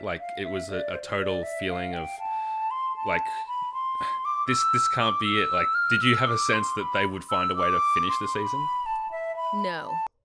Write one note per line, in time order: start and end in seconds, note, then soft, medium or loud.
0.20 0.43 F5 medium
0.44 0.68 E5 medium
0.69 0.92 D5 medium
0.92 0.98 C5 medium
1.18 1.45 D5 medium
1.43 1.69 E5 medium
1.70 1.95 F5 medium
1.93 2.19 G5 medium
2.19 2.72 A5 loud
2.71 2.95 C6 medium
2.96 3.46 A5 medium
3.47 3.73 B5 medium
3.74 4.27 C6 medium
4.25 4.47 D6 loud
4.47 4.97 E6 loud
5.00 5.24 D6 medium
5.24 5.76 E6 loud
5.75 6.03 F6 loud
6.01 6.29 E6 loud
6.27 6.55 D6 loud
6.53 6.78 C6 medium
6.79 7.07 B5 loud
7.30 7.54 E6 loud
7.56 8.07 D6 loud
8.09 8.36 C6 medium
8.35 8.87 B5 loud
8.86 9.11 A5 medium
9.12 9.36 E5 loud
9.36 9.68 B5 loud
9.86 10.07 A5 medium